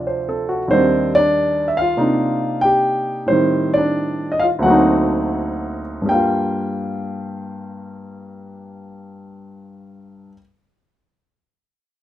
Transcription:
0, 0, Header, 1, 2, 480
1, 0, Start_track
1, 0, Key_signature, -2, "minor"
1, 0, Tempo, 636943
1, 529, Time_signature, 4, 2, 24, 8
1, 1974, Tempo, 672646
1, 3414, Tempo, 719424
1, 4374, Tempo, 743494
1, 8211, End_track
2, 0, Start_track
2, 0, Title_t, "Grand piano"
2, 0, Program_c, 0, 0
2, 0, Note_on_c, 0, 38, 54
2, 0, Note_on_c, 0, 48, 45
2, 0, Note_on_c, 0, 53, 41
2, 0, Note_on_c, 0, 54, 49
2, 0, Note_on_c, 0, 62, 50
2, 0, Note_on_c, 0, 65, 59
2, 0, Note_on_c, 0, 74, 42
2, 51, Note_on_c, 0, 72, 46
2, 145, Note_off_c, 0, 74, 0
2, 216, Note_on_c, 0, 69, 49
2, 357, Note_off_c, 0, 72, 0
2, 368, Note_on_c, 0, 66, 56
2, 463, Note_off_c, 0, 69, 0
2, 510, Note_off_c, 0, 38, 0
2, 512, Note_on_c, 0, 39, 53
2, 522, Note_on_c, 0, 51, 41
2, 525, Note_off_c, 0, 48, 0
2, 531, Note_off_c, 0, 53, 0
2, 533, Note_on_c, 0, 72, 75
2, 534, Note_off_c, 0, 62, 0
2, 534, Note_on_c, 0, 55, 44
2, 538, Note_off_c, 0, 54, 0
2, 545, Note_on_c, 0, 62, 52
2, 550, Note_on_c, 0, 60, 61
2, 552, Note_off_c, 0, 65, 0
2, 618, Note_off_c, 0, 66, 0
2, 837, Note_off_c, 0, 72, 0
2, 846, Note_off_c, 0, 60, 0
2, 866, Note_on_c, 0, 74, 99
2, 874, Note_off_c, 0, 62, 0
2, 886, Note_on_c, 0, 62, 65
2, 1250, Note_off_c, 0, 62, 0
2, 1265, Note_on_c, 0, 76, 60
2, 1280, Note_off_c, 0, 74, 0
2, 1335, Note_on_c, 0, 77, 84
2, 1338, Note_off_c, 0, 76, 0
2, 1365, Note_on_c, 0, 65, 65
2, 1478, Note_off_c, 0, 39, 0
2, 1483, Note_off_c, 0, 51, 0
2, 1484, Note_on_c, 0, 48, 51
2, 1489, Note_off_c, 0, 55, 0
2, 1489, Note_on_c, 0, 58, 42
2, 1489, Note_on_c, 0, 62, 43
2, 1494, Note_on_c, 0, 63, 58
2, 1943, Note_off_c, 0, 77, 0
2, 1958, Note_off_c, 0, 65, 0
2, 1970, Note_on_c, 0, 79, 87
2, 1997, Note_on_c, 0, 67, 64
2, 2413, Note_off_c, 0, 79, 0
2, 2426, Note_off_c, 0, 67, 0
2, 2434, Note_on_c, 0, 45, 44
2, 2442, Note_off_c, 0, 48, 0
2, 2444, Note_on_c, 0, 72, 78
2, 2445, Note_off_c, 0, 58, 0
2, 2445, Note_off_c, 0, 62, 0
2, 2447, Note_off_c, 0, 63, 0
2, 2448, Note_on_c, 0, 55, 42
2, 2459, Note_on_c, 0, 60, 40
2, 2471, Note_on_c, 0, 51, 54
2, 2771, Note_on_c, 0, 74, 81
2, 2783, Note_off_c, 0, 72, 0
2, 2798, Note_on_c, 0, 62, 63
2, 3170, Note_off_c, 0, 62, 0
2, 3185, Note_on_c, 0, 75, 64
2, 3196, Note_off_c, 0, 74, 0
2, 3241, Note_on_c, 0, 77, 81
2, 3260, Note_off_c, 0, 75, 0
2, 3267, Note_on_c, 0, 65, 62
2, 3278, Note_off_c, 0, 77, 0
2, 3302, Note_off_c, 0, 65, 0
2, 3378, Note_on_c, 0, 38, 59
2, 3398, Note_on_c, 0, 57, 54
2, 3406, Note_on_c, 0, 78, 70
2, 3409, Note_off_c, 0, 45, 0
2, 3413, Note_on_c, 0, 54, 56
2, 3416, Note_off_c, 0, 55, 0
2, 3421, Note_off_c, 0, 60, 0
2, 3425, Note_on_c, 0, 66, 62
2, 3427, Note_off_c, 0, 51, 0
2, 3428, Note_on_c, 0, 58, 49
2, 3440, Note_on_c, 0, 60, 55
2, 3455, Note_on_c, 0, 63, 69
2, 4191, Note_off_c, 0, 78, 0
2, 4200, Note_off_c, 0, 66, 0
2, 4335, Note_on_c, 0, 43, 51
2, 4357, Note_off_c, 0, 38, 0
2, 4362, Note_on_c, 0, 55, 53
2, 4367, Note_off_c, 0, 57, 0
2, 4373, Note_off_c, 0, 54, 0
2, 4381, Note_off_c, 0, 58, 0
2, 4382, Note_on_c, 0, 79, 72
2, 4387, Note_off_c, 0, 60, 0
2, 4391, Note_on_c, 0, 58, 51
2, 4394, Note_off_c, 0, 63, 0
2, 4416, Note_on_c, 0, 65, 56
2, 7092, Note_off_c, 0, 43, 0
2, 7112, Note_off_c, 0, 79, 0
2, 7118, Note_off_c, 0, 55, 0
2, 7147, Note_off_c, 0, 58, 0
2, 7172, Note_off_c, 0, 65, 0
2, 8211, End_track
0, 0, End_of_file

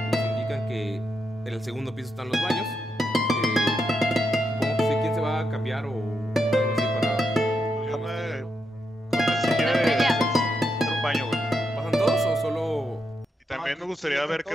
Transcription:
0, 0, Header, 1, 3, 480
1, 0, Start_track
1, 0, Tempo, 500000
1, 12716, End_track
2, 0, Start_track
2, 0, Title_t, "Qanun"
2, 0, Program_c, 0, 107
2, 0, Note_on_c, 0, 77, 61
2, 0, Note_on_c, 0, 81, 75
2, 124, Note_on_c, 0, 76, 72
2, 181, Note_off_c, 0, 77, 0
2, 405, Note_off_c, 0, 81, 0
2, 1440, Note_off_c, 0, 76, 0
2, 2240, Note_on_c, 0, 80, 79
2, 2400, Note_on_c, 0, 81, 74
2, 2458, Note_off_c, 0, 80, 0
2, 2878, Note_on_c, 0, 83, 72
2, 3022, Note_on_c, 0, 84, 85
2, 3080, Note_off_c, 0, 83, 0
2, 3142, Note_off_c, 0, 81, 0
2, 3165, Note_on_c, 0, 86, 81
2, 3295, Note_off_c, 0, 84, 0
2, 3299, Note_on_c, 0, 84, 81
2, 3419, Note_on_c, 0, 80, 83
2, 3524, Note_on_c, 0, 81, 75
2, 3582, Note_off_c, 0, 80, 0
2, 3635, Note_on_c, 0, 77, 62
2, 3737, Note_on_c, 0, 76, 66
2, 3789, Note_off_c, 0, 86, 0
2, 3794, Note_off_c, 0, 77, 0
2, 3854, Note_on_c, 0, 77, 68
2, 3912, Note_off_c, 0, 76, 0
2, 3942, Note_off_c, 0, 77, 0
2, 3945, Note_on_c, 0, 77, 50
2, 3967, Note_off_c, 0, 84, 0
2, 3993, Note_on_c, 0, 76, 71
2, 4050, Note_off_c, 0, 77, 0
2, 4161, Note_on_c, 0, 77, 71
2, 4218, Note_off_c, 0, 76, 0
2, 4266, Note_off_c, 0, 81, 0
2, 4436, Note_on_c, 0, 76, 74
2, 4494, Note_off_c, 0, 77, 0
2, 4598, Note_on_c, 0, 69, 62
2, 5318, Note_off_c, 0, 76, 0
2, 5722, Note_off_c, 0, 69, 0
2, 6106, Note_on_c, 0, 74, 74
2, 6266, Note_on_c, 0, 72, 63
2, 6508, Note_on_c, 0, 76, 71
2, 6745, Note_on_c, 0, 77, 74
2, 6802, Note_off_c, 0, 76, 0
2, 6902, Note_on_c, 0, 76, 72
2, 6959, Note_off_c, 0, 77, 0
2, 7051, Note_off_c, 0, 74, 0
2, 7066, Note_on_c, 0, 69, 65
2, 7280, Note_off_c, 0, 72, 0
2, 7784, Note_off_c, 0, 76, 0
2, 8191, Note_off_c, 0, 69, 0
2, 8765, Note_on_c, 0, 77, 75
2, 8826, Note_on_c, 0, 80, 58
2, 8901, Note_off_c, 0, 77, 0
2, 8905, Note_on_c, 0, 77, 71
2, 9060, Note_on_c, 0, 76, 65
2, 9098, Note_on_c, 0, 74, 58
2, 9118, Note_off_c, 0, 77, 0
2, 9125, Note_off_c, 0, 76, 0
2, 9129, Note_on_c, 0, 76, 72
2, 9206, Note_on_c, 0, 77, 65
2, 9263, Note_off_c, 0, 76, 0
2, 9355, Note_on_c, 0, 76, 61
2, 9413, Note_off_c, 0, 77, 0
2, 9441, Note_off_c, 0, 76, 0
2, 9445, Note_on_c, 0, 76, 54
2, 9473, Note_on_c, 0, 77, 69
2, 9531, Note_off_c, 0, 76, 0
2, 9592, Note_off_c, 0, 80, 0
2, 9596, Note_on_c, 0, 80, 75
2, 9692, Note_on_c, 0, 81, 78
2, 9750, Note_off_c, 0, 80, 0
2, 9799, Note_on_c, 0, 84, 73
2, 9937, Note_on_c, 0, 83, 84
2, 9994, Note_off_c, 0, 84, 0
2, 10043, Note_off_c, 0, 74, 0
2, 10190, Note_off_c, 0, 81, 0
2, 10194, Note_on_c, 0, 81, 76
2, 10325, Note_off_c, 0, 77, 0
2, 10376, Note_on_c, 0, 80, 75
2, 10434, Note_off_c, 0, 81, 0
2, 10629, Note_off_c, 0, 83, 0
2, 10700, Note_on_c, 0, 81, 77
2, 10757, Note_off_c, 0, 80, 0
2, 10872, Note_on_c, 0, 77, 70
2, 11059, Note_on_c, 0, 76, 62
2, 11117, Note_off_c, 0, 77, 0
2, 11442, Note_off_c, 0, 81, 0
2, 11456, Note_on_c, 0, 74, 69
2, 11587, Note_off_c, 0, 76, 0
2, 11591, Note_on_c, 0, 76, 70
2, 12401, Note_off_c, 0, 74, 0
2, 12716, Note_off_c, 0, 76, 0
2, 12716, End_track
3, 0, Start_track
3, 0, Title_t, "Double bass"
3, 0, Program_c, 1, 43
3, 0, Note_on_c, 1, 45, 63
3, 2725, Note_off_c, 1, 45, 0
3, 2731, Note_on_c, 1, 45, 65
3, 8353, Note_off_c, 1, 45, 0
3, 8370, Note_on_c, 1, 45, 58
3, 12716, Note_off_c, 1, 45, 0
3, 12716, End_track
0, 0, End_of_file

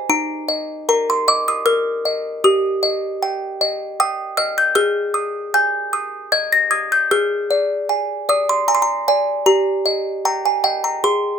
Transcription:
0, 0, Header, 1, 2, 480
1, 0, Start_track
1, 0, Tempo, 778210
1, 65, Time_signature, 3, 2, 24, 8
1, 4384, Tempo, 790514
1, 6981, End_track
2, 0, Start_track
2, 0, Title_t, "Music box"
2, 0, Program_c, 0, 10
2, 58, Note_on_c, 0, 63, 85
2, 59, Note_on_c, 0, 82, 116
2, 299, Note_on_c, 0, 75, 59
2, 526, Note_off_c, 0, 82, 0
2, 547, Note_on_c, 0, 70, 59
2, 548, Note_on_c, 0, 82, 106
2, 668, Note_off_c, 0, 82, 0
2, 677, Note_on_c, 0, 84, 103
2, 688, Note_off_c, 0, 75, 0
2, 789, Note_on_c, 0, 75, 65
2, 791, Note_on_c, 0, 86, 116
2, 792, Note_off_c, 0, 84, 0
2, 909, Note_off_c, 0, 86, 0
2, 913, Note_on_c, 0, 87, 121
2, 931, Note_off_c, 0, 70, 0
2, 1021, Note_on_c, 0, 89, 127
2, 1022, Note_on_c, 0, 70, 67
2, 1030, Note_off_c, 0, 87, 0
2, 1172, Note_off_c, 0, 75, 0
2, 1267, Note_on_c, 0, 75, 63
2, 1408, Note_off_c, 0, 70, 0
2, 1479, Note_off_c, 0, 63, 0
2, 1485, Note_off_c, 0, 89, 0
2, 1506, Note_on_c, 0, 67, 84
2, 1507, Note_off_c, 0, 75, 0
2, 1507, Note_on_c, 0, 87, 109
2, 1744, Note_on_c, 0, 75, 65
2, 1989, Note_on_c, 0, 79, 67
2, 2130, Note_off_c, 0, 75, 0
2, 2202, Note_off_c, 0, 87, 0
2, 2227, Note_on_c, 0, 75, 66
2, 2371, Note_off_c, 0, 79, 0
2, 2467, Note_on_c, 0, 87, 123
2, 2468, Note_on_c, 0, 79, 70
2, 2609, Note_off_c, 0, 75, 0
2, 2694, Note_off_c, 0, 87, 0
2, 2697, Note_on_c, 0, 89, 126
2, 2700, Note_on_c, 0, 75, 67
2, 2819, Note_off_c, 0, 89, 0
2, 2824, Note_on_c, 0, 91, 118
2, 2847, Note_off_c, 0, 79, 0
2, 2916, Note_off_c, 0, 67, 0
2, 2931, Note_on_c, 0, 89, 127
2, 2934, Note_on_c, 0, 68, 96
2, 2940, Note_off_c, 0, 75, 0
2, 2942, Note_off_c, 0, 91, 0
2, 3171, Note_on_c, 0, 87, 72
2, 3396, Note_off_c, 0, 89, 0
2, 3418, Note_on_c, 0, 80, 66
2, 3418, Note_on_c, 0, 91, 127
2, 3560, Note_off_c, 0, 87, 0
2, 3658, Note_on_c, 0, 87, 71
2, 3803, Note_off_c, 0, 80, 0
2, 3880, Note_off_c, 0, 91, 0
2, 3898, Note_on_c, 0, 92, 127
2, 3899, Note_on_c, 0, 75, 75
2, 4019, Note_off_c, 0, 92, 0
2, 4025, Note_on_c, 0, 94, 120
2, 4043, Note_off_c, 0, 87, 0
2, 4137, Note_on_c, 0, 87, 71
2, 4137, Note_on_c, 0, 92, 115
2, 4142, Note_off_c, 0, 94, 0
2, 4259, Note_off_c, 0, 92, 0
2, 4268, Note_on_c, 0, 91, 125
2, 4284, Note_off_c, 0, 75, 0
2, 4353, Note_off_c, 0, 68, 0
2, 4380, Note_off_c, 0, 87, 0
2, 4386, Note_off_c, 0, 91, 0
2, 4387, Note_on_c, 0, 68, 92
2, 4387, Note_on_c, 0, 89, 127
2, 4626, Note_on_c, 0, 74, 62
2, 4861, Note_on_c, 0, 80, 62
2, 5005, Note_off_c, 0, 74, 0
2, 5076, Note_off_c, 0, 89, 0
2, 5101, Note_on_c, 0, 74, 66
2, 5104, Note_on_c, 0, 87, 113
2, 5220, Note_off_c, 0, 87, 0
2, 5226, Note_on_c, 0, 84, 119
2, 5241, Note_off_c, 0, 80, 0
2, 5339, Note_on_c, 0, 82, 113
2, 5340, Note_off_c, 0, 84, 0
2, 5341, Note_on_c, 0, 80, 68
2, 5379, Note_on_c, 0, 84, 97
2, 5380, Note_off_c, 0, 82, 0
2, 5421, Note_off_c, 0, 84, 0
2, 5425, Note_on_c, 0, 82, 112
2, 5480, Note_off_c, 0, 74, 0
2, 5570, Note_off_c, 0, 82, 0
2, 5575, Note_off_c, 0, 80, 0
2, 5582, Note_on_c, 0, 80, 106
2, 5583, Note_on_c, 0, 74, 61
2, 5790, Note_off_c, 0, 68, 0
2, 5807, Note_off_c, 0, 80, 0
2, 5813, Note_on_c, 0, 67, 81
2, 5814, Note_on_c, 0, 82, 121
2, 5817, Note_off_c, 0, 74, 0
2, 6053, Note_on_c, 0, 75, 57
2, 6271, Note_off_c, 0, 82, 0
2, 6293, Note_on_c, 0, 79, 58
2, 6294, Note_on_c, 0, 82, 109
2, 6412, Note_off_c, 0, 82, 0
2, 6417, Note_on_c, 0, 80, 93
2, 6435, Note_off_c, 0, 75, 0
2, 6521, Note_off_c, 0, 79, 0
2, 6528, Note_on_c, 0, 75, 55
2, 6528, Note_on_c, 0, 79, 105
2, 6534, Note_off_c, 0, 80, 0
2, 6651, Note_off_c, 0, 79, 0
2, 6651, Note_on_c, 0, 82, 100
2, 6751, Note_off_c, 0, 67, 0
2, 6771, Note_on_c, 0, 68, 73
2, 6771, Note_on_c, 0, 84, 108
2, 6774, Note_off_c, 0, 75, 0
2, 6774, Note_off_c, 0, 82, 0
2, 6981, Note_off_c, 0, 68, 0
2, 6981, Note_off_c, 0, 84, 0
2, 6981, End_track
0, 0, End_of_file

